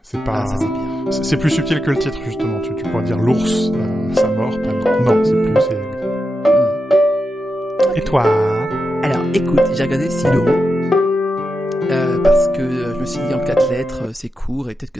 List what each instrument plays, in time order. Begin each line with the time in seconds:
0.14 nylon-string guitar C3
0.61 nylon-string guitar E4
1.06 nylon-string guitar G3
1.51 nylon-string guitar E4
1.96 nylon-string guitar G4
2.40 nylon-string guitar E4
2.84 nylon-string guitar F2
3.28 nylon-string guitar A3
3.73 nylon-string guitar C3
4.17 nylon-string guitar A3, felt piano C5
4.63 nylon-string guitar C4
4.86 felt piano B4
5.09 nylon-string guitar A3, felt piano A4
5.56 nylon-string guitar C3, felt piano C5
6.02 nylon-string guitar G3
6.45 nylon-string guitar E4, felt piano D5
6.91 nylon-string guitar G4, felt piano D5
7.79 nylon-string guitar G3, felt piano C5
8.25 nylon-string guitar F2, felt piano A4
8.71 nylon-string guitar C3
9.15 nylon-string guitar F3
9.58 nylon-string guitar A3, felt piano C5
10.25 felt piano B4
10.47 nylon-string guitar C3, felt piano A4
10.92 nylon-string guitar G2, felt piano G4
11.37 nylon-string guitar D3
11.82 nylon-string guitar F3
12.25 nylon-string guitar B3, felt piano D5
13.15 nylon-string guitar D3
13.57 nylon-string guitar C3, felt piano C5
14.04 nylon-string guitar G3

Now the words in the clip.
C'est pas. Ah, ça c'est bien. C'est plus subtil que le titre, justement. Tu, tu pourrais dire l'ours, euh, sa mort. Pas non. Non, c'est plus. Hmm. C'est oui. Hmm. Et toi? Alors, écoute, j'ai regardé Silo. Euh, parce que je me suis dit en quatre lettres, c'est court et peut-être que